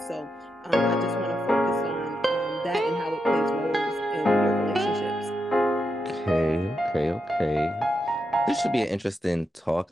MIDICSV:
0, 0, Header, 1, 3, 480
1, 0, Start_track
1, 0, Tempo, 1006711
1, 351, Time_signature, 4, 2, 24, 8
1, 2752, Tempo, 1025641
1, 4187, End_track
2, 0, Start_track
2, 0, Title_t, "Clean electric guitar"
2, 0, Program_c, 0, 27
2, 0, Note_on_c, 0, 72, 75
2, 96, Note_off_c, 0, 72, 0
2, 349, Note_on_c, 0, 73, 89
2, 1052, Note_off_c, 0, 73, 0
2, 1070, Note_on_c, 0, 72, 75
2, 1295, Note_off_c, 0, 72, 0
2, 1310, Note_on_c, 0, 70, 77
2, 1784, Note_off_c, 0, 70, 0
2, 1786, Note_on_c, 0, 68, 68
2, 2263, Note_off_c, 0, 68, 0
2, 2269, Note_on_c, 0, 68, 61
2, 3207, Note_off_c, 0, 68, 0
2, 4187, End_track
3, 0, Start_track
3, 0, Title_t, "Grand piano"
3, 0, Program_c, 1, 0
3, 0, Control_c, 1, 64, 127
3, 0, Note_on_c, 1, 44, 45
3, 0, Note_on_c, 1, 56, 53
3, 0, Note_on_c, 1, 60, 55
3, 0, Note_on_c, 1, 65, 54
3, 0, Note_on_c, 1, 68, 61
3, 91, Note_off_c, 1, 44, 0
3, 92, Note_off_c, 1, 56, 0
3, 313, Note_off_c, 1, 60, 0
3, 314, Note_off_c, 1, 65, 0
3, 316, Note_off_c, 1, 68, 0
3, 349, Note_on_c, 1, 58, 60
3, 350, Note_on_c, 1, 53, 50
3, 352, Note_on_c, 1, 61, 56
3, 353, Note_on_c, 1, 46, 51
3, 355, Note_on_c, 1, 68, 59
3, 357, Control_c, 1, 64, 0
3, 444, Control_c, 1, 64, 127
3, 692, Note_off_c, 1, 58, 0
3, 694, Note_off_c, 1, 61, 0
3, 696, Note_off_c, 1, 68, 0
3, 709, Note_on_c, 1, 58, 62
3, 709, Note_on_c, 1, 61, 56
3, 712, Note_on_c, 1, 68, 64
3, 1510, Note_off_c, 1, 58, 0
3, 1510, Note_off_c, 1, 61, 0
3, 1511, Note_off_c, 1, 68, 0
3, 1550, Note_on_c, 1, 58, 64
3, 1553, Note_on_c, 1, 61, 55
3, 1557, Note_on_c, 1, 68, 73
3, 2011, Note_off_c, 1, 53, 0
3, 2013, Note_off_c, 1, 46, 0
3, 2025, Note_off_c, 1, 68, 0
3, 2027, Note_on_c, 1, 60, 61
3, 2029, Note_off_c, 1, 58, 0
3, 2029, Note_on_c, 1, 44, 52
3, 2029, Note_on_c, 1, 56, 51
3, 2030, Note_on_c, 1, 65, 60
3, 2031, Note_off_c, 1, 61, 0
3, 2032, Note_on_c, 1, 68, 70
3, 2038, Control_c, 1, 64, 0
3, 2119, Control_c, 1, 64, 127
3, 2599, Note_off_c, 1, 60, 0
3, 2600, Note_off_c, 1, 65, 0
3, 2602, Note_off_c, 1, 68, 0
3, 2628, Note_on_c, 1, 60, 52
3, 2629, Note_on_c, 1, 65, 53
3, 2632, Note_on_c, 1, 68, 61
3, 2988, Note_on_c, 1, 75, 61
3, 3210, Note_off_c, 1, 75, 0
3, 3224, Note_on_c, 1, 77, 55
3, 3423, Note_off_c, 1, 60, 0
3, 3424, Note_off_c, 1, 65, 0
3, 3425, Note_off_c, 1, 68, 0
3, 3449, Note_off_c, 1, 77, 0
3, 3466, Note_on_c, 1, 77, 53
3, 3584, Note_off_c, 1, 77, 0
3, 3591, Note_on_c, 1, 77, 52
3, 3704, Note_off_c, 1, 77, 0
3, 3708, Note_on_c, 1, 80, 57
3, 3711, Note_on_c, 1, 77, 45
3, 3824, Note_off_c, 1, 80, 0
3, 3826, Note_off_c, 1, 77, 0
3, 3831, Note_on_c, 1, 82, 53
3, 3932, Note_off_c, 1, 44, 0
3, 3932, Note_off_c, 1, 56, 0
3, 3942, Note_off_c, 1, 82, 0
3, 3949, Note_on_c, 1, 80, 52
3, 3949, Note_on_c, 1, 82, 58
3, 3952, Note_on_c, 1, 77, 45
3, 4061, Note_off_c, 1, 77, 0
3, 4065, Note_off_c, 1, 80, 0
3, 4068, Note_on_c, 1, 77, 46
3, 4174, Note_off_c, 1, 82, 0
3, 4187, Note_off_c, 1, 77, 0
3, 4187, End_track
0, 0, End_of_file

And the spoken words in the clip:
So um, I just want to focus on um, that and how it plays roles in your relationships. Okay, okay, okay. This should be an interesting talk.